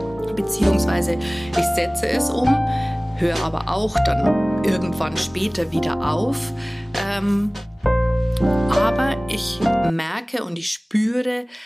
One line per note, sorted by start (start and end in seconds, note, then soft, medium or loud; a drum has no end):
0.00 0.57 A1 medium
0.00 0.61 G3 soft
0.00 0.62 A#3 soft
0.00 0.62 C#4 soft
0.00 0.63 E4 soft
0.00 0.32 A#4 soft
0.00 0.12 C#5 soft
0.00 0.26 A5 medium
0.18 0.45 A4 soft
0.40 0.71 G4 soft
0.61 2.41 D2 medium
0.61 4.26 F3 soft
0.61 4.22 A3 soft
0.61 2.11 C4 soft
0.61 2.14 D4 soft
0.61 brush sweep soft
0.61 snare soft
0.67 1.51 D5 medium
1.53 2.48 F5 medium
1.53 snare soft
1.53 hi-hat pedal soft
2.13 4.24 C4 soft
2.13 4.26 D4 soft
2.44 3.90 A1 medium
2.44 3.32 G5 medium
2.44 brush sweep soft
2.44 snare soft
3.35 snare soft
3.35 hi-hat pedal soft
3.95 4.24 C2 medium
3.95 4.27 F5 medium
4.23 6.01 F1 medium
4.23 7.81 G3 soft
4.23 7.82 A3 soft
4.23 5.73 C4 soft
4.23 6.01 D#5 medium
4.23 brush sweep soft
4.27 7.83 D#4 medium
5.15 snare soft
5.15 hi-hat pedal soft
5.74 7.83 C4 soft
5.74 7.84 F4 soft
6.04 7.78 A1 medium
6.04 brush sweep soft
6.94 snare soft
6.94 hi-hat pedal soft
7.55 snare soft
7.83 9.57 A#1 medium
7.83 8.76 C5 medium
7.83 brush sweep soft
8.40 9.90 F3 soft
8.40 9.58 G3 soft
8.40 9.61 C4 soft
8.46 9.90 D4 medium
8.72 9.59 D5 medium
8.72 snare soft
8.72 hi-hat pedal soft
9.60 9.90 F1 medium
9.60 9.90 G3 soft
9.60 9.90 A#3 soft
9.60 9.90 C4 soft
9.60 brush sweep soft
9.60 snare soft
9.66 9.90 F5 medium